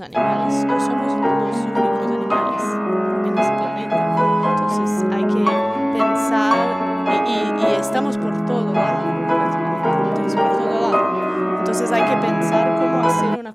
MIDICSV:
0, 0, Header, 1, 2, 480
1, 0, Start_track
1, 0, Key_signature, 4, "minor"
1, 0, Tempo, 537634
1, 148, Time_signature, 2, 2, 24, 8
1, 2546, Tempo, 526778
1, 5906, Tempo, 556070
1, 7826, Tempo, 542005
1, 9746, Tempo, 528634
1, 11956, End_track
2, 0, Start_track
2, 0, Title_t, "Grand piano"
2, 0, Program_c, 0, 0
2, 130, Note_on_c, 0, 80, 67
2, 143, Note_on_c, 0, 68, 48
2, 143, Note_on_c, 0, 76, 53
2, 152, Note_on_c, 0, 37, 63
2, 321, Control_c, 0, 64, 127
2, 394, Note_on_c, 0, 61, 41
2, 594, Note_off_c, 0, 68, 0
2, 594, Note_off_c, 0, 76, 0
2, 610, Note_off_c, 0, 80, 0
2, 614, Note_on_c, 0, 83, 67
2, 623, Note_on_c, 0, 71, 48
2, 623, Note_on_c, 0, 80, 46
2, 634, Note_on_c, 0, 56, 43
2, 776, Note_off_c, 0, 61, 0
2, 872, Note_on_c, 0, 61, 42
2, 1014, Note_off_c, 0, 56, 0
2, 1069, Note_off_c, 0, 71, 0
2, 1069, Note_off_c, 0, 80, 0
2, 1080, Note_off_c, 0, 37, 0
2, 1094, Note_on_c, 0, 82, 58
2, 1098, Note_off_c, 0, 83, 0
2, 1105, Note_on_c, 0, 79, 46
2, 1106, Note_on_c, 0, 70, 45
2, 1108, Note_off_c, 0, 61, 0
2, 1112, Note_on_c, 0, 37, 59
2, 1122, Control_c, 0, 64, 0
2, 1276, Control_c, 0, 64, 127
2, 1353, Note_on_c, 0, 58, 45
2, 1547, Note_off_c, 0, 70, 0
2, 1547, Note_off_c, 0, 79, 0
2, 1551, Note_off_c, 0, 82, 0
2, 1565, Note_on_c, 0, 82, 64
2, 1576, Note_on_c, 0, 70, 50
2, 1577, Note_on_c, 0, 79, 52
2, 1585, Note_on_c, 0, 55, 45
2, 1731, Note_off_c, 0, 58, 0
2, 1826, Note_on_c, 0, 58, 42
2, 1975, Note_off_c, 0, 55, 0
2, 2033, Note_off_c, 0, 70, 0
2, 2033, Note_off_c, 0, 79, 0
2, 2044, Note_off_c, 0, 37, 0
2, 2056, Note_on_c, 0, 87, 84
2, 2062, Note_off_c, 0, 82, 0
2, 2066, Note_on_c, 0, 75, 56
2, 2066, Note_on_c, 0, 84, 61
2, 2071, Note_off_c, 0, 58, 0
2, 2072, Note_on_c, 0, 36, 59
2, 2087, Control_c, 0, 64, 0
2, 2223, Control_c, 0, 64, 127
2, 2315, Note_on_c, 0, 56, 45
2, 2553, Note_on_c, 0, 54, 48
2, 2695, Note_off_c, 0, 56, 0
2, 2793, Note_on_c, 0, 56, 49
2, 2937, Note_off_c, 0, 54, 0
2, 2991, Note_off_c, 0, 75, 0
2, 2991, Note_off_c, 0, 84, 0
2, 3002, Note_off_c, 0, 36, 0
2, 3015, Note_on_c, 0, 80, 69
2, 3023, Note_off_c, 0, 87, 0
2, 3023, Note_on_c, 0, 68, 53
2, 3023, Note_on_c, 0, 76, 55
2, 3032, Note_off_c, 0, 56, 0
2, 3032, Note_on_c, 0, 37, 61
2, 3049, Control_c, 0, 64, 0
2, 3209, Control_c, 0, 64, 127
2, 3275, Note_on_c, 0, 56, 50
2, 3478, Note_off_c, 0, 68, 0
2, 3478, Note_off_c, 0, 76, 0
2, 3488, Note_off_c, 0, 80, 0
2, 3502, Note_on_c, 0, 80, 67
2, 3513, Note_on_c, 0, 76, 50
2, 3514, Note_on_c, 0, 68, 47
2, 3523, Note_on_c, 0, 52, 54
2, 3663, Note_off_c, 0, 56, 0
2, 3739, Note_off_c, 0, 76, 0
2, 3740, Note_off_c, 0, 68, 0
2, 3748, Note_on_c, 0, 83, 74
2, 3751, Note_off_c, 0, 80, 0
2, 3759, Note_on_c, 0, 71, 58
2, 3765, Note_on_c, 0, 56, 49
2, 3906, Note_off_c, 0, 52, 0
2, 3970, Note_off_c, 0, 37, 0
2, 3982, Note_off_c, 0, 71, 0
2, 3984, Note_on_c, 0, 84, 75
2, 3991, Note_on_c, 0, 72, 49
2, 3993, Note_off_c, 0, 83, 0
2, 3993, Note_on_c, 0, 80, 59
2, 4001, Note_off_c, 0, 56, 0
2, 4003, Note_on_c, 0, 44, 61
2, 4013, Control_c, 0, 64, 0
2, 4186, Control_c, 0, 64, 127
2, 4238, Note_on_c, 0, 56, 50
2, 4474, Note_on_c, 0, 54, 51
2, 4615, Note_off_c, 0, 56, 0
2, 4711, Note_on_c, 0, 56, 57
2, 4855, Note_off_c, 0, 54, 0
2, 4909, Note_off_c, 0, 72, 0
2, 4911, Note_off_c, 0, 80, 0
2, 4923, Note_off_c, 0, 44, 0
2, 4927, Note_on_c, 0, 85, 89
2, 4939, Note_on_c, 0, 73, 66
2, 4939, Note_on_c, 0, 81, 69
2, 4943, Note_off_c, 0, 84, 0
2, 4947, Note_on_c, 0, 45, 69
2, 4950, Note_off_c, 0, 56, 0
2, 4965, Control_c, 0, 64, 0
2, 5129, Control_c, 0, 64, 127
2, 5190, Note_on_c, 0, 61, 60
2, 5389, Note_off_c, 0, 73, 0
2, 5389, Note_off_c, 0, 81, 0
2, 5403, Note_off_c, 0, 85, 0
2, 5409, Note_on_c, 0, 88, 75
2, 5416, Note_on_c, 0, 85, 59
2, 5419, Note_on_c, 0, 76, 62
2, 5428, Note_on_c, 0, 57, 60
2, 5571, Note_off_c, 0, 61, 0
2, 5644, Note_off_c, 0, 85, 0
2, 5645, Note_off_c, 0, 76, 0
2, 5657, Note_off_c, 0, 88, 0
2, 5666, Note_on_c, 0, 61, 55
2, 5812, Note_off_c, 0, 57, 0
2, 5879, Note_off_c, 0, 45, 0
2, 5880, Note_on_c, 0, 85, 102
2, 5894, Note_on_c, 0, 73, 72
2, 5894, Note_on_c, 0, 81, 68
2, 5901, Note_on_c, 0, 42, 71
2, 5908, Note_off_c, 0, 61, 0
2, 5925, Control_c, 0, 64, 0
2, 6077, Control_c, 0, 64, 127
2, 6133, Note_on_c, 0, 57, 50
2, 6137, Note_on_c, 0, 61, 57
2, 6335, Note_off_c, 0, 73, 0
2, 6335, Note_off_c, 0, 81, 0
2, 6347, Note_off_c, 0, 57, 0
2, 6350, Note_off_c, 0, 61, 0
2, 6354, Note_on_c, 0, 80, 83
2, 6357, Note_off_c, 0, 42, 0
2, 6361, Note_off_c, 0, 85, 0
2, 6363, Note_on_c, 0, 75, 59
2, 6364, Note_on_c, 0, 68, 62
2, 6372, Note_on_c, 0, 36, 72
2, 6391, Control_c, 0, 64, 0
2, 6551, Control_c, 0, 64, 127
2, 6608, Note_on_c, 0, 56, 49
2, 6612, Note_on_c, 0, 63, 50
2, 6816, Note_off_c, 0, 75, 0
2, 6817, Note_off_c, 0, 68, 0
2, 6829, Note_off_c, 0, 56, 0
2, 6832, Note_off_c, 0, 63, 0
2, 6832, Note_on_c, 0, 76, 65
2, 6841, Note_off_c, 0, 36, 0
2, 6843, Note_on_c, 0, 64, 46
2, 6843, Note_on_c, 0, 73, 51
2, 6847, Note_off_c, 0, 80, 0
2, 6851, Note_on_c, 0, 37, 59
2, 6874, Control_c, 0, 64, 0
2, 7057, Control_c, 0, 64, 127
2, 7099, Note_on_c, 0, 56, 50
2, 7304, Note_off_c, 0, 64, 0
2, 7304, Note_off_c, 0, 73, 0
2, 7334, Note_off_c, 0, 76, 0
2, 7340, Note_on_c, 0, 52, 47
2, 7490, Note_off_c, 0, 56, 0
2, 7589, Note_on_c, 0, 56, 46
2, 7731, Note_off_c, 0, 52, 0
2, 7796, Note_off_c, 0, 37, 0
2, 7809, Note_on_c, 0, 80, 69
2, 7820, Note_on_c, 0, 76, 53
2, 7821, Note_on_c, 0, 68, 54
2, 7828, Note_off_c, 0, 56, 0
2, 7828, Note_on_c, 0, 37, 61
2, 7842, Control_c, 0, 64, 0
2, 7948, Note_on_c, 0, 52, 45
2, 8006, Control_c, 0, 64, 127
2, 8067, Note_on_c, 0, 64, 41
2, 8141, Note_off_c, 0, 52, 0
2, 8186, Note_on_c, 0, 52, 48
2, 8261, Note_off_c, 0, 64, 0
2, 8271, Note_off_c, 0, 76, 0
2, 8272, Note_off_c, 0, 68, 0
2, 8286, Note_off_c, 0, 80, 0
2, 8291, Note_on_c, 0, 83, 69
2, 8298, Note_on_c, 0, 71, 61
2, 8299, Note_on_c, 0, 80, 53
2, 8309, Note_on_c, 0, 64, 49
2, 8379, Note_off_c, 0, 52, 0
2, 8430, Note_on_c, 0, 52, 46
2, 8500, Note_off_c, 0, 64, 0
2, 8554, Note_on_c, 0, 64, 49
2, 8620, Note_off_c, 0, 52, 0
2, 8670, Note_on_c, 0, 52, 46
2, 8742, Note_off_c, 0, 64, 0
2, 8747, Note_off_c, 0, 71, 0
2, 8748, Note_off_c, 0, 80, 0
2, 8757, Note_off_c, 0, 37, 0
2, 8773, Note_on_c, 0, 82, 66
2, 8777, Note_off_c, 0, 83, 0
2, 8783, Note_on_c, 0, 70, 51
2, 8784, Note_on_c, 0, 79, 45
2, 8787, Note_off_c, 0, 52, 0
2, 8792, Note_on_c, 0, 37, 62
2, 8805, Control_c, 0, 64, 0
2, 8910, Note_on_c, 0, 55, 50
2, 8938, Control_c, 0, 64, 127
2, 9029, Note_on_c, 0, 63, 49
2, 9097, Note_off_c, 0, 55, 0
2, 9146, Note_on_c, 0, 55, 50
2, 9216, Note_off_c, 0, 63, 0
2, 9226, Note_off_c, 0, 70, 0
2, 9227, Note_off_c, 0, 79, 0
2, 9233, Note_off_c, 0, 82, 0
2, 9246, Note_on_c, 0, 82, 69
2, 9254, Note_on_c, 0, 70, 55
2, 9256, Note_on_c, 0, 79, 52
2, 9265, Note_on_c, 0, 67, 51
2, 9335, Note_off_c, 0, 55, 0
2, 9387, Note_on_c, 0, 55, 49
2, 9457, Note_off_c, 0, 67, 0
2, 9511, Note_on_c, 0, 63, 48
2, 9581, Note_off_c, 0, 55, 0
2, 9640, Note_on_c, 0, 55, 52
2, 9704, Note_off_c, 0, 63, 0
2, 9712, Note_off_c, 0, 70, 0
2, 9713, Note_off_c, 0, 79, 0
2, 9723, Note_off_c, 0, 37, 0
2, 9739, Note_on_c, 0, 87, 97
2, 9742, Note_off_c, 0, 82, 0
2, 9750, Note_on_c, 0, 75, 63
2, 9753, Note_on_c, 0, 84, 71
2, 9756, Note_off_c, 0, 55, 0
2, 9760, Note_on_c, 0, 36, 68
2, 9767, Control_c, 0, 64, 0
2, 9887, Note_on_c, 0, 54, 50
2, 9905, Control_c, 0, 64, 127
2, 10010, Note_on_c, 0, 63, 51
2, 10072, Note_off_c, 0, 54, 0
2, 10121, Note_on_c, 0, 54, 53
2, 10194, Note_off_c, 0, 63, 0
2, 10246, Note_on_c, 0, 66, 58
2, 10308, Note_off_c, 0, 54, 0
2, 10362, Note_on_c, 0, 54, 52
2, 10431, Note_off_c, 0, 66, 0
2, 10481, Note_on_c, 0, 63, 60
2, 10550, Note_off_c, 0, 54, 0
2, 10596, Note_on_c, 0, 54, 52
2, 10670, Note_off_c, 0, 63, 0
2, 10678, Note_off_c, 0, 75, 0
2, 10680, Note_off_c, 0, 84, 0
2, 10691, Note_off_c, 0, 36, 0
2, 10700, Note_on_c, 0, 80, 85
2, 10709, Note_off_c, 0, 87, 0
2, 10712, Note_on_c, 0, 68, 69
2, 10713, Note_on_c, 0, 76, 61
2, 10715, Note_off_c, 0, 54, 0
2, 10723, Note_on_c, 0, 37, 74
2, 10733, Control_c, 0, 64, 0
2, 10839, Note_on_c, 0, 52, 53
2, 10892, Control_c, 0, 64, 127
2, 10961, Note_on_c, 0, 64, 62
2, 11030, Note_off_c, 0, 52, 0
2, 11084, Note_on_c, 0, 52, 58
2, 11151, Note_off_c, 0, 64, 0
2, 11161, Note_off_c, 0, 68, 0
2, 11162, Note_off_c, 0, 76, 0
2, 11171, Note_off_c, 0, 80, 0
2, 11185, Note_on_c, 0, 80, 71
2, 11197, Note_on_c, 0, 68, 52
2, 11198, Note_on_c, 0, 76, 53
2, 11206, Note_on_c, 0, 64, 58
2, 11272, Note_off_c, 0, 52, 0
2, 11322, Note_on_c, 0, 52, 58
2, 11392, Note_off_c, 0, 64, 0
2, 11418, Note_off_c, 0, 68, 0
2, 11419, Note_off_c, 0, 76, 0
2, 11429, Note_off_c, 0, 80, 0
2, 11445, Note_on_c, 0, 64, 67
2, 11509, Note_off_c, 0, 52, 0
2, 11559, Note_on_c, 0, 52, 60
2, 11629, Note_off_c, 0, 64, 0
2, 11647, Note_off_c, 0, 37, 0
2, 11653, Note_on_c, 0, 83, 97
2, 11664, Note_on_c, 0, 80, 69
2, 11667, Note_on_c, 0, 71, 74
2, 11673, Note_on_c, 0, 44, 76
2, 11674, Note_off_c, 0, 52, 0
2, 11686, Control_c, 0, 64, 0
2, 11789, Note_on_c, 0, 56, 66
2, 11857, Control_c, 0, 64, 127
2, 11913, Note_on_c, 0, 64, 66
2, 11956, Note_off_c, 0, 44, 0
2, 11956, Note_off_c, 0, 56, 0
2, 11956, Note_off_c, 0, 64, 0
2, 11956, Note_off_c, 0, 71, 0
2, 11956, Note_off_c, 0, 80, 0
2, 11956, Note_off_c, 0, 83, 0
2, 11956, End_track
0, 0, End_of_file